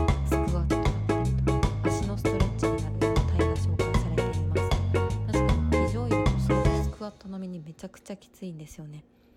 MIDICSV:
0, 0, Header, 1, 4, 480
1, 0, Start_track
1, 0, Key_signature, 4, "minor"
1, 0, Tempo, 386100
1, 586, Time_signature, 4, 2, 24, 8
1, 11445, End_track
2, 0, Start_track
2, 0, Title_t, "Hollow-body jazz guitar"
2, 0, Program_c, 0, 26
2, 393, Note_on_c, 0, 64, 87
2, 407, Note_on_c, 0, 68, 84
2, 417, Note_on_c, 0, 73, 83
2, 546, Note_off_c, 0, 64, 0
2, 553, Note_off_c, 0, 68, 0
2, 558, Note_off_c, 0, 73, 0
2, 878, Note_on_c, 0, 64, 85
2, 891, Note_on_c, 0, 68, 80
2, 898, Note_on_c, 0, 73, 83
2, 1029, Note_off_c, 0, 64, 0
2, 1035, Note_off_c, 0, 68, 0
2, 1039, Note_off_c, 0, 73, 0
2, 1357, Note_on_c, 0, 64, 82
2, 1362, Note_on_c, 0, 68, 85
2, 1376, Note_on_c, 0, 73, 80
2, 1508, Note_off_c, 0, 64, 0
2, 1511, Note_off_c, 0, 68, 0
2, 1517, Note_off_c, 0, 73, 0
2, 1828, Note_on_c, 0, 64, 69
2, 1840, Note_on_c, 0, 68, 74
2, 1844, Note_on_c, 0, 73, 83
2, 1983, Note_off_c, 0, 64, 0
2, 1989, Note_off_c, 0, 68, 0
2, 1991, Note_off_c, 0, 73, 0
2, 2302, Note_on_c, 0, 64, 79
2, 2315, Note_on_c, 0, 68, 81
2, 2323, Note_on_c, 0, 73, 90
2, 2460, Note_off_c, 0, 64, 0
2, 2467, Note_off_c, 0, 68, 0
2, 2471, Note_off_c, 0, 73, 0
2, 2794, Note_on_c, 0, 64, 81
2, 2803, Note_on_c, 0, 69, 81
2, 2813, Note_on_c, 0, 73, 84
2, 2947, Note_off_c, 0, 64, 0
2, 2951, Note_off_c, 0, 69, 0
2, 2956, Note_off_c, 0, 73, 0
2, 3266, Note_on_c, 0, 64, 85
2, 3276, Note_on_c, 0, 69, 95
2, 3287, Note_on_c, 0, 73, 96
2, 3422, Note_off_c, 0, 64, 0
2, 3428, Note_off_c, 0, 69, 0
2, 3433, Note_off_c, 0, 73, 0
2, 3748, Note_on_c, 0, 64, 84
2, 3756, Note_on_c, 0, 69, 89
2, 3772, Note_on_c, 0, 73, 87
2, 3903, Note_off_c, 0, 64, 0
2, 3908, Note_off_c, 0, 69, 0
2, 3915, Note_off_c, 0, 73, 0
2, 4217, Note_on_c, 0, 64, 94
2, 4229, Note_on_c, 0, 69, 96
2, 4238, Note_on_c, 0, 73, 105
2, 4378, Note_off_c, 0, 64, 0
2, 4384, Note_off_c, 0, 69, 0
2, 4389, Note_off_c, 0, 73, 0
2, 4715, Note_on_c, 0, 66, 73
2, 4723, Note_on_c, 0, 70, 73
2, 4734, Note_on_c, 0, 73, 84
2, 4867, Note_off_c, 0, 66, 0
2, 4871, Note_off_c, 0, 70, 0
2, 4876, Note_off_c, 0, 73, 0
2, 5192, Note_on_c, 0, 66, 88
2, 5201, Note_on_c, 0, 70, 100
2, 5209, Note_on_c, 0, 73, 89
2, 5345, Note_off_c, 0, 66, 0
2, 5350, Note_off_c, 0, 70, 0
2, 5354, Note_off_c, 0, 73, 0
2, 5662, Note_on_c, 0, 66, 82
2, 5676, Note_on_c, 0, 70, 88
2, 5686, Note_on_c, 0, 73, 96
2, 5820, Note_off_c, 0, 66, 0
2, 5827, Note_off_c, 0, 70, 0
2, 5832, Note_off_c, 0, 73, 0
2, 6145, Note_on_c, 0, 66, 76
2, 6160, Note_on_c, 0, 70, 93
2, 6164, Note_on_c, 0, 73, 98
2, 6302, Note_off_c, 0, 66, 0
2, 6309, Note_off_c, 0, 70, 0
2, 6311, Note_off_c, 0, 73, 0
2, 6634, Note_on_c, 0, 63, 74
2, 6647, Note_on_c, 0, 68, 79
2, 6655, Note_on_c, 0, 72, 89
2, 6786, Note_off_c, 0, 63, 0
2, 6793, Note_off_c, 0, 68, 0
2, 6797, Note_off_c, 0, 72, 0
2, 7109, Note_on_c, 0, 63, 68
2, 7124, Note_on_c, 0, 68, 84
2, 7134, Note_on_c, 0, 72, 85
2, 7264, Note_off_c, 0, 63, 0
2, 7271, Note_off_c, 0, 68, 0
2, 7276, Note_off_c, 0, 72, 0
2, 7594, Note_on_c, 0, 63, 67
2, 7603, Note_on_c, 0, 68, 81
2, 7615, Note_on_c, 0, 72, 85
2, 7747, Note_off_c, 0, 63, 0
2, 7751, Note_off_c, 0, 68, 0
2, 7757, Note_off_c, 0, 72, 0
2, 8075, Note_on_c, 0, 63, 77
2, 8085, Note_on_c, 0, 68, 88
2, 8093, Note_on_c, 0, 72, 98
2, 8227, Note_off_c, 0, 63, 0
2, 8232, Note_off_c, 0, 68, 0
2, 8236, Note_off_c, 0, 72, 0
2, 8261, Note_on_c, 0, 64, 86
2, 8273, Note_on_c, 0, 68, 97
2, 8280, Note_on_c, 0, 73, 91
2, 8437, Note_off_c, 0, 64, 0
2, 8443, Note_off_c, 0, 68, 0
2, 8446, Note_off_c, 0, 73, 0
2, 11445, End_track
3, 0, Start_track
3, 0, Title_t, "Fretless electric bass"
3, 0, Program_c, 1, 35
3, 106, Note_on_c, 1, 37, 88
3, 514, Note_off_c, 1, 37, 0
3, 586, Note_on_c, 1, 37, 127
3, 832, Note_off_c, 1, 37, 0
3, 876, Note_on_c, 1, 33, 97
3, 1037, Note_off_c, 1, 33, 0
3, 1070, Note_on_c, 1, 32, 100
3, 1543, Note_off_c, 1, 32, 0
3, 1543, Note_on_c, 1, 36, 86
3, 1952, Note_off_c, 1, 36, 0
3, 2024, Note_on_c, 1, 32, 103
3, 2432, Note_off_c, 1, 32, 0
3, 2496, Note_on_c, 1, 33, 123
3, 2746, Note_off_c, 1, 33, 0
3, 2785, Note_on_c, 1, 32, 85
3, 2950, Note_off_c, 1, 32, 0
3, 2991, Note_on_c, 1, 33, 108
3, 3396, Note_off_c, 1, 33, 0
3, 3460, Note_on_c, 1, 32, 84
3, 3870, Note_off_c, 1, 32, 0
3, 3937, Note_on_c, 1, 28, 97
3, 4348, Note_off_c, 1, 28, 0
3, 4413, Note_on_c, 1, 30, 112
3, 4664, Note_off_c, 1, 30, 0
3, 4707, Note_on_c, 1, 32, 83
3, 4871, Note_off_c, 1, 32, 0
3, 4909, Note_on_c, 1, 34, 104
3, 5315, Note_off_c, 1, 34, 0
3, 5377, Note_on_c, 1, 30, 97
3, 5788, Note_off_c, 1, 30, 0
3, 5862, Note_on_c, 1, 30, 87
3, 6271, Note_off_c, 1, 30, 0
3, 6333, Note_on_c, 1, 32, 118
3, 6584, Note_off_c, 1, 32, 0
3, 6625, Note_on_c, 1, 36, 95
3, 6791, Note_off_c, 1, 36, 0
3, 6825, Note_on_c, 1, 39, 99
3, 7233, Note_off_c, 1, 39, 0
3, 7299, Note_on_c, 1, 32, 100
3, 7709, Note_off_c, 1, 32, 0
3, 7781, Note_on_c, 1, 36, 92
3, 8191, Note_off_c, 1, 36, 0
3, 8268, Note_on_c, 1, 37, 100
3, 8536, Note_off_c, 1, 37, 0
3, 11445, End_track
4, 0, Start_track
4, 0, Title_t, "Drums"
4, 104, Note_on_c, 9, 36, 103
4, 104, Note_on_c, 9, 37, 127
4, 107, Note_on_c, 9, 42, 72
4, 229, Note_off_c, 9, 36, 0
4, 229, Note_off_c, 9, 37, 0
4, 231, Note_off_c, 9, 42, 0
4, 397, Note_on_c, 9, 42, 78
4, 522, Note_off_c, 9, 42, 0
4, 594, Note_on_c, 9, 42, 68
4, 718, Note_off_c, 9, 42, 0
4, 874, Note_on_c, 9, 42, 106
4, 998, Note_off_c, 9, 42, 0
4, 1061, Note_on_c, 9, 37, 96
4, 1064, Note_on_c, 9, 42, 55
4, 1072, Note_on_c, 9, 36, 101
4, 1186, Note_off_c, 9, 37, 0
4, 1189, Note_off_c, 9, 42, 0
4, 1196, Note_off_c, 9, 36, 0
4, 1360, Note_on_c, 9, 42, 85
4, 1484, Note_off_c, 9, 42, 0
4, 1554, Note_on_c, 9, 42, 63
4, 1678, Note_off_c, 9, 42, 0
4, 1838, Note_on_c, 9, 42, 91
4, 1963, Note_off_c, 9, 42, 0
4, 2027, Note_on_c, 9, 36, 116
4, 2027, Note_on_c, 9, 37, 127
4, 2030, Note_on_c, 9, 42, 82
4, 2151, Note_off_c, 9, 36, 0
4, 2152, Note_off_c, 9, 37, 0
4, 2155, Note_off_c, 9, 42, 0
4, 2328, Note_on_c, 9, 46, 46
4, 2452, Note_off_c, 9, 46, 0
4, 2518, Note_on_c, 9, 42, 73
4, 2643, Note_off_c, 9, 42, 0
4, 2801, Note_on_c, 9, 42, 108
4, 2925, Note_off_c, 9, 42, 0
4, 2986, Note_on_c, 9, 37, 97
4, 2989, Note_on_c, 9, 42, 64
4, 2990, Note_on_c, 9, 36, 100
4, 3110, Note_off_c, 9, 37, 0
4, 3114, Note_off_c, 9, 42, 0
4, 3115, Note_off_c, 9, 36, 0
4, 3278, Note_on_c, 9, 42, 96
4, 3402, Note_off_c, 9, 42, 0
4, 3456, Note_on_c, 9, 42, 63
4, 3581, Note_off_c, 9, 42, 0
4, 3748, Note_on_c, 9, 42, 105
4, 3872, Note_off_c, 9, 42, 0
4, 3931, Note_on_c, 9, 37, 108
4, 3933, Note_on_c, 9, 42, 74
4, 3940, Note_on_c, 9, 36, 113
4, 4055, Note_off_c, 9, 37, 0
4, 4058, Note_off_c, 9, 42, 0
4, 4065, Note_off_c, 9, 36, 0
4, 4235, Note_on_c, 9, 42, 84
4, 4359, Note_off_c, 9, 42, 0
4, 4423, Note_on_c, 9, 42, 77
4, 4548, Note_off_c, 9, 42, 0
4, 4718, Note_on_c, 9, 42, 112
4, 4842, Note_off_c, 9, 42, 0
4, 4903, Note_on_c, 9, 37, 96
4, 4906, Note_on_c, 9, 42, 62
4, 4909, Note_on_c, 9, 36, 100
4, 5027, Note_off_c, 9, 37, 0
4, 5030, Note_off_c, 9, 42, 0
4, 5034, Note_off_c, 9, 36, 0
4, 5196, Note_on_c, 9, 42, 88
4, 5320, Note_off_c, 9, 42, 0
4, 5387, Note_on_c, 9, 42, 56
4, 5511, Note_off_c, 9, 42, 0
4, 5677, Note_on_c, 9, 42, 97
4, 5802, Note_off_c, 9, 42, 0
4, 5861, Note_on_c, 9, 37, 113
4, 5864, Note_on_c, 9, 42, 70
4, 5865, Note_on_c, 9, 36, 106
4, 5985, Note_off_c, 9, 37, 0
4, 5988, Note_off_c, 9, 42, 0
4, 5989, Note_off_c, 9, 36, 0
4, 6157, Note_on_c, 9, 42, 85
4, 6281, Note_off_c, 9, 42, 0
4, 6342, Note_on_c, 9, 42, 76
4, 6467, Note_off_c, 9, 42, 0
4, 6631, Note_on_c, 9, 42, 101
4, 6756, Note_off_c, 9, 42, 0
4, 6825, Note_on_c, 9, 37, 91
4, 6828, Note_on_c, 9, 36, 105
4, 6828, Note_on_c, 9, 42, 65
4, 6949, Note_off_c, 9, 37, 0
4, 6952, Note_off_c, 9, 36, 0
4, 6952, Note_off_c, 9, 42, 0
4, 7116, Note_on_c, 9, 42, 97
4, 7241, Note_off_c, 9, 42, 0
4, 7306, Note_on_c, 9, 42, 56
4, 7431, Note_off_c, 9, 42, 0
4, 7597, Note_on_c, 9, 42, 84
4, 7722, Note_off_c, 9, 42, 0
4, 7782, Note_on_c, 9, 36, 112
4, 7785, Note_on_c, 9, 37, 121
4, 7787, Note_on_c, 9, 42, 78
4, 7906, Note_off_c, 9, 36, 0
4, 7909, Note_off_c, 9, 37, 0
4, 7912, Note_off_c, 9, 42, 0
4, 8083, Note_on_c, 9, 46, 52
4, 8208, Note_off_c, 9, 46, 0
4, 8268, Note_on_c, 9, 36, 100
4, 8269, Note_on_c, 9, 49, 87
4, 8392, Note_off_c, 9, 36, 0
4, 8393, Note_off_c, 9, 49, 0
4, 11445, End_track
0, 0, End_of_file